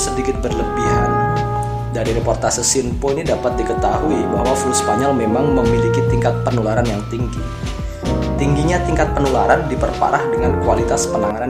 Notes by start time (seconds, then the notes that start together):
Already playing: F1 F3 G#3 C4 D#4 G4 G5
0.50 G#4
0.85 A#1 G#3 A#3 D4 F4, brush sweep
0.89 G#4
2.05 brush sweep, snare, hi-hat pedal
2.45 D2
2.85 E2
3.25 D#2, brush sweep, snare
3.30 F#4
4.03 F#3 A#3
4.08 C#4 D#4 G#4
4.13 F#4
4.45 brush sweep, snare, hi-hat pedal
5.26 A#3 C4 F4
5.31 A#4
5.65 A#1, brush sweep, snare
6.85 brush sweep, snare, hi-hat pedal
7.65 muted upright bass stroke, snare
8.03 C2 F#3 A#3 C4 D#4, brush sweep, snare
8.07 D#4 A#4
8.38 F#4
8.70 F4
9.01 G#4
9.25 brush sweep, snare, hi-hat pedal
9.30 A#4
9.62 D#4
9.88 F#4
10.07 muted upright bass stroke
10.19 A#4
10.42 F2 F3 C#4, brush sweep
10.47 D#4 F4 A4
10.80 A#4
11.08 C5